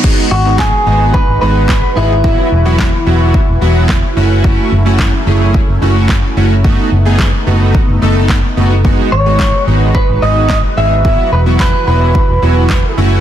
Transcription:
<<
  \new Staff \with { instrumentName = "Clean electric guitar" } { \time 4/4 \key e \major \tempo 4 = 109 r8 fis'8 gis'4 b'8 b'4 e'8~ | e'2.~ e'8 r8 | r1 | r1 |
r8 cis''4 r8 b'8 dis''8 dis''8 e''8~ | e''8 b'8 b'8 b'2 r8 | }
  \new Staff \with { instrumentName = "Analog polysynth" } { \time 4/4 \key e \major <gis b dis' fis'>8 r16 <gis b dis' fis'>8 r16 <gis b dis' fis'>8 r8 <gis b dis' fis'>8 r8 <gis b dis' gis'>16 r16 | <fis b e' fis'>8 r16 <fis b e' fis'>8 r16 <fis b e' fis'>8 r8 <fis b e' fis'>8 r8 <a cis' e' fis'>8~ | <a cis' e' fis'>8 r16 <a cis' e' fis'>8 r16 <a cis' e' gis'>8 r8 <a cis' e' fis'>8 r8 <a cis' e' fis'>16 r16 | <a b dis' fis'>8 r16 <a b dis' gis'>8 r16 <a b dis' fis'>8 r8 <a b dis' a'>8 r8 <a b dis' fis'>16 r16 |
<gis b dis' fis'>8 r16 <gis b dis' fis'>8 r16 <gis b dis' fis'>8 r8 <gis b dis' fis'>8 r8 <gis b dis' gis'>16 r16 | <fis b e' fis'>8 r16 <fis b e' fis'>8 r16 <fis b e' fis'>8 r8 <fis b e' fis'>8 r8 <a cis' e' fis'>8 | }
  \new Staff \with { instrumentName = "Analog synth pad" } { \time 4/4 \key e \major << { <fis' b'>1~ | <fis' b'>2.~ <fis' b'>8 a8~ | a1 | <b dis'>1 |
<fis' b'>1~ | <fis' b'>2.~ <fis' b'>8 a'8 | } \\ { <gis dis'>1 | <e e'>2.~ <e e'>8 <fis cis'>8~ | <fis cis'>1 | a1 |
<gis dis'>1 | <e e'>2.~ <e e'>8 <fis cis'>8 | } >> }
  \new Staff \with { instrumentName = "Fingered electric bass" } { \clef bass \time 4/4 \key e \major r8 gis,,4 gis,,8. gis,,16 gis,,4 gis,,8~ | gis,,8 e,,4 e,,8. e,,16 e,,4 fis,,8~ | fis,,8 fis,,4 fis,,8. fis,,16 fis,,4 fis,,8~ | fis,,8 fis,,4 fis,,8. fis,,16 fis,,4 fis,,8~ |
fis,,8 gis,,4 gis,,8. gis,,16 gis,,4 gis,,8~ | gis,,8 e,,4 e,,8. e,,16 e,,4 fis,,8 | }
  \new DrumStaff \with { instrumentName = "Drums" } \drummode { \time 4/4 <cymc bd>4 <hc bd sn>4 bd4 <hc bd sn>4 | bd4 <hc bd sn>4 bd4 <hc bd sn>4 | bd4 <hc bd sn>4 bd4 <hc bd sn>4 | bd4 <hc bd sn>4 bd4 <hc bd sn>4 |
bd4 <hc bd sn>4 bd4 <hc bd sn>4 | bd4 <hc bd sn>4 bd4 <hc bd sn>4 | }
>>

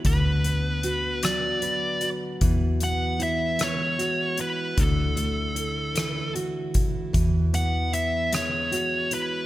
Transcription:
<<
  \new Staff \with { instrumentName = "Lead electric guitar" } { \time 6/8 \key e \mixolydian \tempo 4. = 51 b'4. d''4 r8 | r8 fis''8 e''8 cis''4 b'8 | a'2 r4 | r8 fis''8 e''8 cis''4 b'8 | }
  \new Staff \with { instrumentName = "Steel-string acoustic guitar" } { \time 6/8 \key e \mixolydian d8 b8 fis'8 fis8 b'8 fis'8 | e8 b8 e'8 gis8 fis'8 e'8 | d8 a8 e'8 e8 fis'8 e'8 | e8 b8 e'8 gis8 fis'8 e'8 | }
  \new Staff \with { instrumentName = "Fingered electric bass" } { \clef bass \time 6/8 \key e \mixolydian d,2. | e,2. | d,2. | e,2. | }
  \new DrumStaff \with { instrumentName = "Drums" } \drummode { \time 6/8 <hh bd>8 hh8 hh8 <hh ss>8 hh8 hh8 | <hh bd>8 hh8 hh8 <hh ss>8 <hh ss>8 hh8 | <hh bd>8 hh8 hh8 <hh ss>8 hh8 <hh bd>8 | <hh bd>8 hh8 hh8 <hh ss>8 <hh ss>8 hh8 | }
>>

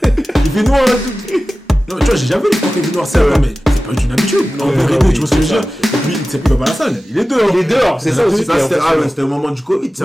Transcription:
\new DrumStaff \with { instrumentName = "Drums" } \drummode { \time 4/4 \tempo 4 = 145 <hh bd>8 hh16 <bd sn>16 hh8 <hh bd>8 <hh sn>8 hh8 hh8 hho8 | <hh bd>8 hh16 <bd sn>16 hh8 hh8 <hh sn>16 sn16 hh16 sn16 hh8 <hho bd>8 | <hh bd>8 hh16 <bd sn>16 hh8 <hh bd>8 <hh sn>8 hh8 hh8 hho8 | <hh bd>8 hh16 <bd sn>16 hh8 hh8 <hh sn>16 sn16 hh16 sn16 hh8 <hho bd>8 |
<cymc sn>4 r4 r4 r4 | r4 r4 r4 r4 | }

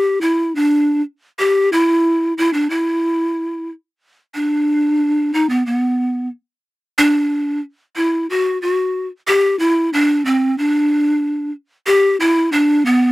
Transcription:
\new Staff \with { instrumentName = "Pan flute" } { \time 2/4 \key e \minor \tempo 4 = 91 g'16 e'8 d'8. r8 | g'8 e'4 e'16 d'16 | e'4. r8 | r8 d'4. |
dis'16 b16 b4 r8 | r8 d'4 r8 | e'8 fis'8 fis'8. r16 | g'8 e'8 d'8 c'8 |
d'4. r8 | g'8 e'8 d'8 b8 | }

